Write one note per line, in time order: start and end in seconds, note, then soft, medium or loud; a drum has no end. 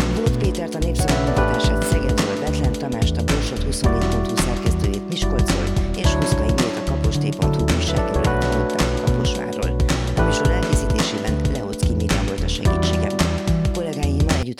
0.00 0.14 B1 medium
0.00 1.33 A3 medium
0.00 1.33 D4 medium
0.00 1.33 F#4 medium
0.00 0.80 B4 medium
0.17 closed hi-hat soft
0.26 0.41 B2 loud
0.26 kick medium
0.26 closed hi-hat medium
0.44 kick medium
0.44 closed hi-hat medium
0.55 closed hi-hat medium
0.72 closed hi-hat medium
0.81 1.05 B1 medium
0.81 closed hi-hat medium
0.99 1.10 C#5 medium
0.99 1.09 F#5 medium
0.99 kick medium
0.99 closed hi-hat medium
1.09 1.32 B1 medium
1.09 1.27 B4 medium
1.09 1.26 E5 medium
1.09 snare loud
1.09 clap medium
1.09 closed hi-hat medium
1.27 1.53 A4 medium
1.27 1.53 D5 medium
1.27 closed hi-hat medium
1.36 1.52 A1 loud
1.36 3.53 A3 medium
1.36 3.53 D4 medium
1.36 3.53 G4 medium
1.36 3.54 B4 medium
1.36 kick medium
1.36 closed hi-hat medium
1.54 closed hi-hat medium
1.64 1.79 A1 loud
1.64 kick loud
1.64 closed hi-hat medium
1.82 snare medium
1.82 closed hi-hat soft
1.92 2.07 G1 medium
1.92 kick loud
1.92 closed hi-hat medium
2.09 kick medium
2.09 closed hi-hat medium
2.19 snare loud
2.19 clap medium
2.19 closed hi-hat medium
2.37 closed hi-hat soft
2.47 2.70 D2 medium
2.47 closed hi-hat medium
2.64 kick medium
2.64 closed hi-hat medium
2.74 closed hi-hat medium
2.92 muted fingered electric bass stroke soft
2.92 closed hi-hat medium
3.02 3.25 E2 medium
3.02 kick medium
3.02 closed hi-hat medium
3.19 closed hi-hat soft
3.29 3.44 A1 medium
3.29 snare loud
3.29 clap medium
3.29 closed hi-hat medium
3.47 closed hi-hat medium
3.57 3.72 D#1 medium
3.57 closed hi-hat medium
3.73 closed hi-hat medium
3.84 4.22 E1 loud
3.84 5.19 G3 medium
3.84 5.19 E4 medium
3.84 5.20 F#4 medium
3.84 5.20 D5 medium
3.84 kick loud
3.84 closed hi-hat medium
4.02 snare medium
4.02 closed hi-hat soft
4.12 closed hi-hat medium
4.29 closed hi-hat medium
4.38 4.54 E1 medium
4.38 snare loud
4.38 clap medium
4.38 closed hi-hat medium
4.57 closed hi-hat soft
4.66 4.81 E2 loud
4.66 kick loud
4.66 closed hi-hat medium
4.84 kick medium
4.84 closed hi-hat medium
4.94 closed hi-hat medium
5.12 closed hi-hat medium
5.22 5.45 F#1 medium
5.22 6.04 G3 medium
5.22 6.04 E4 soft
5.22 6.05 F#4 soft
5.22 6.05 D5 medium
5.22 closed hi-hat medium
5.39 kick medium
5.39 closed hi-hat medium
5.49 5.73 F#1 medium
5.49 snare loud
5.49 clap medium
5.49 closed hi-hat medium
5.67 closed hi-hat medium
5.77 5.92 E1 medium
5.77 kick medium
5.77 closed hi-hat medium
5.94 closed hi-hat medium
6.04 6.19 D2 loud
6.04 7.39 F#3 medium
6.04 7.40 D4 medium
6.04 7.40 E4 medium
6.04 7.40 C#5 medium
6.04 kick loud
6.04 closed hi-hat medium
6.22 snare medium
6.22 closed hi-hat soft
6.32 6.47 C#2 medium
6.32 kick loud
6.32 closed hi-hat medium
6.49 kick medium
6.49 closed hi-hat medium
6.59 snare loud
6.59 clap medium
6.59 closed hi-hat medium
6.77 closed hi-hat soft
6.87 7.11 D2 medium
6.87 closed hi-hat medium
7.04 kick medium
7.04 closed hi-hat medium
7.15 7.30 D3 loud
7.15 closed hi-hat medium
7.33 closed hi-hat medium
7.42 7.57 D3 medium
7.42 8.25 F#3 medium
7.42 8.24 D4 soft
7.42 8.25 E4 medium
7.42 7.70 A4 medium
7.42 kick medium
7.42 closed hi-hat medium
7.59 7.68 D2 medium
7.59 closed hi-hat soft
7.69 7.85 E2 loud
7.69 snare loud
7.69 clap medium
7.69 closed hi-hat medium
7.87 7.96 D2 medium
7.87 7.98 B4 medium
7.87 7.97 E5 medium
7.87 closed hi-hat medium
7.96 8.15 A4 medium
7.96 8.14 D5 medium
7.96 kick medium
7.96 closed hi-hat medium
8.14 8.24 C#2 medium
8.14 8.25 F#4 medium
8.14 8.41 C#5 medium
8.14 closed hi-hat soft
8.24 8.63 B1 loud
8.24 10.14 A3 medium
8.24 10.14 D4 medium
8.24 10.14 F#4 medium
8.24 10.15 B4 medium
8.24 kick loud
8.24 closed hi-hat medium
8.42 snare medium
8.42 closed hi-hat soft
8.52 closed hi-hat medium
8.70 closed hi-hat medium
8.80 8.95 B1 medium
8.80 snare loud
8.80 clap medium
8.80 closed hi-hat medium
8.97 closed hi-hat soft
9.07 9.22 B2 medium
9.07 kick medium
9.07 closed hi-hat medium
9.25 kick medium
9.25 closed hi-hat medium
9.35 closed hi-hat medium
9.53 closed hi-hat medium
9.63 9.86 B1 medium
9.63 closed hi-hat medium
9.80 kick medium
9.80 closed hi-hat soft
9.89 10.14 B1 loud
9.89 snare loud
9.89 clap medium
9.89 closed hi-hat medium
10.07 closed hi-hat medium
10.17 10.32 A1 loud
10.17 12.33 A3 medium
10.17 12.34 D4 medium
10.17 12.34 G4 medium
10.17 12.35 B4 medium
10.17 kick medium
10.17 closed hi-hat medium
10.34 closed hi-hat medium
10.45 10.60 A1 loud
10.45 kick loud
10.45 closed hi-hat medium
10.63 snare medium
10.63 closed hi-hat medium
10.73 10.88 G1 medium
10.73 kick medium
10.73 closed hi-hat medium
10.90 kick medium
10.90 closed hi-hat medium
10.99 snare loud
10.99 clap medium
10.99 closed hi-hat medium
11.18 closed hi-hat soft
11.27 11.51 D2 medium
11.27 closed hi-hat medium
11.45 kick medium
11.45 closed hi-hat medium
11.55 closed hi-hat medium
11.73 muted fingered electric bass stroke soft
11.73 closed hi-hat medium
11.83 12.06 E2 medium
11.83 kick medium
11.83 closed hi-hat medium
12.00 closed hi-hat soft
12.10 12.25 A1 medium
12.10 snare loud
12.10 clap medium
12.10 closed hi-hat medium
12.28 closed hi-hat medium
12.38 12.53 D#1 medium
12.38 closed hi-hat medium
12.55 closed hi-hat medium
12.65 13.03 E2 loud
12.65 14.43 G3 medium
12.65 14.43 E4 medium
12.65 14.43 F#4 medium
12.65 14.43 D5 medium
12.65 kick loud
12.65 closed hi-hat medium
12.83 snare medium
12.83 closed hi-hat soft
12.93 closed hi-hat medium
13.10 closed hi-hat medium
13.20 13.35 E2 medium
13.20 snare loud
13.20 clap medium
13.20 closed hi-hat medium
13.38 closed hi-hat soft
13.48 13.62 E3 medium
13.48 kick medium
13.48 closed hi-hat medium
13.65 kick medium
13.65 closed hi-hat medium
13.75 closed hi-hat medium
13.93 closed hi-hat medium
14.03 14.26 E2 medium
14.03 closed hi-hat medium
14.20 kick medium
14.20 closed hi-hat medium
14.30 14.43 E2 loud
14.30 snare loud
14.30 clap medium
14.30 closed hi-hat medium